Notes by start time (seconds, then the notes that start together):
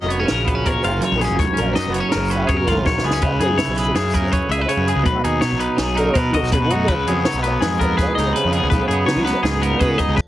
Already playing: F#2 F#3 F#4 D#5
0.02 F1
0.08 B3 C#5, closed hi-hat
0.20 C#4
0.26 C#3 A#4, snare, closed hi-hat
0.30 A#1
0.45 B3 B4, kick, closed hi-hat
0.55 C#4
0.66 A#4 C#5, kick, closed hi-hat
0.84 F#1 F4 F5, closed hi-hat
1.00 F#2 C#5, closed hi-hat
1.12 A#1
1.17 B3 G#4, snare, closed hi-hat
1.24 C#4
1.30 F#1
1.35 F#2
1.39 F1 C#5, kick, closed hi-hat
1.54 C#4, closed hi-hat
1.58 A#1 A#4
1.73 F#3 D#5, snare, closed hi-hat
1.77 F#2
1.86 F#1 B3
1.93 C#5, closed hi-hat
2.00 C#4
2.09 C#3 A#4, snare, closed hi-hat
2.15 F#1
2.30 C#4 B4, closed hi-hat
2.47 F#2 G#4 C#5, kick, closed hi-hat
2.57 A#4
2.67 G#1 F4 F5, kick, snare, closed hi-hat
2.85 A#1 F#2 C#5, kick, snare
2.98 snare
3.03 C#2 B3 G#4
3.11 C#4, snare
3.22 C#2 C#3 B4, kick, closed hi-hat
3.39 F#2 G#4, closed hi-hat
3.58 C#3 E4 C#5, snare, closed hi-hat
3.67 B1
3.77 G#4 B4, closed hi-hat
3.94 F#2 C#3 G#4, snare, closed hi-hat
4.14 G#4 A#4, kick, closed hi-hat
4.32 B4 C#5, kick, closed hi-hat
4.49 C#2 E5, closed hi-hat
4.53 G#4
4.61 B4
4.69 C#3 C#5, closed hi-hat
4.77 F#2
4.87 G#4, closed hi-hat
4.96 C#2
5.03 B1 B2 B4, kick, closed hi-hat
5.24 D#2 D#4 G#4, closed hi-hat
5.41 B2 F#3 C#5, snare, closed hi-hat
5.52 B1
5.59 D#4 B4, closed hi-hat
5.77 B1 F#3 G#4, snare, closed hi-hat
5.95 D#4 A#4, closed hi-hat
6.14 B2 A#4 B4, kick, snare, closed hi-hat
6.33 F#4 D#5, kick, closed hi-hat
6.41 B1
6.52 B2 B4, kick, closed hi-hat
6.62 B2
6.70 F#2 D#4 F#4, closed hi-hat
6.88 C#2 C#3 B4, kick, closed hi-hat
7.07 F2 B3 G#4, closed hi-hat
7.24 C#3 F#3 C#5, snare, closed hi-hat
7.34 B1
7.43 B3 B4, closed hi-hat
7.60 F2 G#2 G#4, snare, closed hi-hat
7.79 B3 A#4, kick, closed hi-hat
7.97 G#4 B4, kick, snare, closed hi-hat
8.15 C#2 D#5, snare, closed hi-hat
8.19 D#4
8.33 C#3 B4, closed hi-hat
8.44 F2
8.53 G#4, closed hi-hat
8.57 B3
8.63 C#2
8.70 B1 C#3 B4, kick, closed hi-hat
8.88 F#2 G#4, closed hi-hat
8.93 B3
9.06 C#3 F#3 C#5, snare, closed hi-hat
9.16 C#2
9.25 B3 B4, snare, closed hi-hat
9.43 C#2 G#2 G#4, snare, closed hi-hat
9.62 B3 A#4, closed hi-hat
9.79 C#3 G#4 B4, kick, closed hi-hat
9.98 D#4 D#5, kick, snare, closed hi-hat
10.08 C#2
10.15 C#3 B4, kick, snare